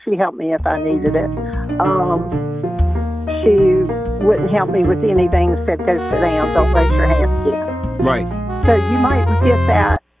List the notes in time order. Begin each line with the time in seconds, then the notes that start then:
0.58 D#2
0.74 D#4 D#5
0.90 F#3 F#4
1.05 A#1 D#3 D#4
1.37 A#3 A#4
1.53 A#1
1.69 D4 D5
1.84 D3 D4
2.16 F3 F4
2.32 A#2 D3 D4
2.63 F3 F4
2.79 D#2
2.95 A#3 A#4
3.27 D#4 D#5
3.42 F#3 F#4
3.58 A#1 D#3 D#4
3.89 A#3 A#4
4.05 A#1
4.21 D4 D5
4.37 D3 D4
4.68 F3 F4
4.84 F2 D3 D4
5.16 F2 F3 F4
5.32 D#2
5.47 A#3 A#4
5.79 A#3 A#4
5.97 F#4
6.10 A#1 D#4 G#4 D#5
6.42 A#3 A#4
6.58 C2 F#3 F#4
6.75 A#4
6.89 D#3 D#4 C5
7.21 F#3 D#4 F#4
7.36 F2
7.52 D#4 D#5
7.68 C4 C5
7.83 A#1
7.99 F3 F4
8.31 G#3 G#4
8.48 F#4
8.63 F2 C#4 G#4 C#5
8.94 G#3 G#4
9.10 F2 F3 F4
9.26 A#4
9.41 C3 C4 C5
9.73 D#3 D#4 G#4
9.89 E2